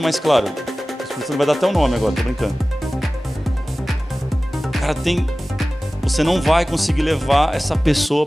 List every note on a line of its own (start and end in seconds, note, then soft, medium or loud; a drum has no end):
0.03 0.08 C4 loud
0.03 snare loud
0.03 closed hi-hat loud
0.14 0.19 C5 loud
0.14 snare medium
0.14 closed hi-hat medium
0.25 0.32 A#1 medium
0.25 0.29 C4 loud
0.25 snare loud
0.25 open hi-hat loud
0.35 0.43 A#1 medium
0.35 0.40 C5 loud
0.35 snare medium
0.35 closed hi-hat medium
0.46 0.51 C4 loud
0.46 snare loud
0.46 closed hi-hat loud
0.57 0.62 C5 loud
0.57 snare medium
0.57 closed hi-hat medium
0.68 0.75 A#1 medium
0.68 0.72 C4 loud
0.68 snare loud
0.68 open hi-hat loud
0.78 0.86 A#1 medium
0.78 0.83 C5 loud
0.78 snare medium
0.78 closed hi-hat medium
0.89 0.94 C4 loud
0.89 snare loud
0.89 closed hi-hat loud
1.00 1.04 C5 loud
1.00 snare medium
1.00 closed hi-hat medium
1.10 1.18 A#2 loud
1.10 1.15 C4 loud
1.10 snare loud
1.10 open hi-hat loud
1.21 1.29 G#1 medium
1.21 1.26 C5 loud
1.21 snare loud
1.21 closed hi-hat medium
1.32 1.37 C4 loud
1.32 snare loud
1.32 closed hi-hat loud
1.43 1.47 C5 loud
1.43 snare loud
1.43 closed hi-hat medium
1.53 1.61 A#2 loud
1.53 1.58 C4 loud
1.53 snare loud
1.53 open hi-hat loud
1.64 1.72 F2 medium
1.64 1.69 C5 loud
1.64 snare loud
1.64 closed hi-hat medium
1.75 1.79 C4 loud
1.75 kick loud
1.75 closed hi-hat loud
1.75 crash loud
1.85 1.90 C5 loud
1.85 cross-stick medium
1.85 closed hi-hat medium
1.96 2.04 C2 medium
1.96 open hi-hat loud
2.07 2.15 C2 medium
2.07 2.12 C4 medium
2.07 closed hi-hat medium
2.18 2.20 D4 loud
2.18 kick loud
2.18 clap loud
2.18 closed hi-hat loud
2.28 2.31 C5 medium
2.28 closed hi-hat medium
2.39 2.47 C2 loud
2.39 2.44 C5 medium
2.39 open hi-hat loud
2.50 2.57 C2 medium
2.50 closed hi-hat medium
2.60 2.67 C4 medium
2.60 kick loud
2.60 closed hi-hat medium
2.71 2.76 C5 loud
2.71 closed hi-hat medium
2.82 2.90 C2 loud
2.82 2.87 D#4 loud
2.82 open hi-hat loud
2.93 3.00 C2 medium
2.93 2.97 C4 medium
2.93 closed hi-hat medium
3.03 3.06 D4 loud
3.03 kick loud
3.03 clap loud
3.03 closed hi-hat medium
3.14 3.19 C5 medium
3.14 closed hi-hat medium
3.25 3.32 C2 medium
3.25 3.29 C4 medium
3.25 open hi-hat loud
3.35 3.43 G1 medium
3.35 closed hi-hat medium
3.46 3.51 C4 loud
3.46 kick loud
3.46 closed hi-hat medium
3.57 3.62 C5 loud
3.57 closed hi-hat medium
3.68 3.75 C2 medium
3.68 open hi-hat loud
3.78 3.86 C2 medium
3.78 3.83 C4 medium
3.78 closed hi-hat medium
3.89 3.92 D4 loud
3.89 kick loud
3.89 clap loud
3.89 closed hi-hat medium
4.00 4.03 C5 medium
4.00 closed hi-hat medium
4.10 4.18 C2 loud
4.10 4.15 C5 medium
4.10 open hi-hat loud
4.21 4.29 C2 medium
4.21 closed hi-hat medium
4.32 4.39 C4 medium
4.32 kick loud
4.32 closed hi-hat medium
4.42 4.47 C5 loud
4.42 closed hi-hat medium
4.53 4.61 C2 loud
4.53 4.58 D#4 loud
4.53 open hi-hat loud
4.64 4.72 C2 medium
4.64 4.69 C4 medium
4.64 cross-stick medium
4.64 closed hi-hat medium
4.75 4.78 D4 loud
4.75 kick loud
4.75 clap loud
4.75 closed hi-hat medium
4.85 4.90 C5 medium
4.85 closed hi-hat medium
4.96 5.04 C2 medium
4.96 5.01 C4 medium
4.96 open hi-hat loud
5.07 5.15 G1 medium
5.07 closed hi-hat medium
5.17 5.22 C4 loud
5.17 kick loud
5.17 closed hi-hat medium
5.28 5.33 C5 loud
5.28 cross-stick medium
5.28 closed hi-hat medium
5.39 5.47 G1 medium
5.39 open hi-hat loud
5.50 5.57 G1 medium
5.50 5.54 C4 medium
5.50 closed hi-hat soft
5.60 5.63 D4 loud
5.60 kick loud
5.60 clap loud
5.60 closed hi-hat medium
5.71 5.74 C5 medium
5.71 closed hi-hat medium
5.82 5.90 G1 loud
5.82 5.87 C5 medium
5.82 open hi-hat loud
5.92 6.00 G1 medium
5.92 closed hi-hat medium
6.03 6.10 C4 medium
6.03 kick loud
6.03 closed hi-hat medium
6.14 6.19 C5 loud
6.14 closed hi-hat soft
6.25 6.32 G1 loud
6.25 6.29 D4 loud
6.25 open hi-hat loud
6.35 6.43 G1 medium
6.35 6.40 C4 medium
6.35 closed hi-hat medium
6.46 6.49 D4 loud
6.46 kick loud
6.46 clap loud
6.46 closed hi-hat medium
6.57 6.62 C5 medium
6.57 closed hi-hat medium
6.68 6.75 G1 medium
6.68 6.72 C4 medium
6.68 open hi-hat loud
6.78 6.86 G2 medium
6.78 closed hi-hat soft
6.89 6.94 C4 loud
6.89 kick loud
6.89 closed hi-hat medium
7.00 7.04 C5 loud
7.00 cross-stick medium
7.00 closed hi-hat medium
7.10 7.18 G1 medium
7.10 open hi-hat loud
7.21 7.29 G1 medium
7.21 7.26 C4 medium
7.21 closed hi-hat soft
7.32 7.35 D4 loud
7.32 kick loud
7.32 clap loud
7.32 closed hi-hat medium
7.43 7.45 C5 medium
7.43 closed hi-hat soft
7.53 7.61 G1 loud
7.53 7.58 C5 medium
7.53 open hi-hat loud
7.64 7.72 G1 medium
7.64 closed hi-hat soft
7.75 7.82 C4 medium
7.75 kick loud
7.75 closed hi-hat medium
7.85 7.90 C5 loud
7.85 closed hi-hat soft
7.96 8.04 G1 loud
7.96 8.01 D4 loud
7.96 open hi-hat loud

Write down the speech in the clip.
mais claro? O Espírito Santo vai dar até o nome agora, estou brincando. Cara, tem. Você não vai conseguir levar essa pessoa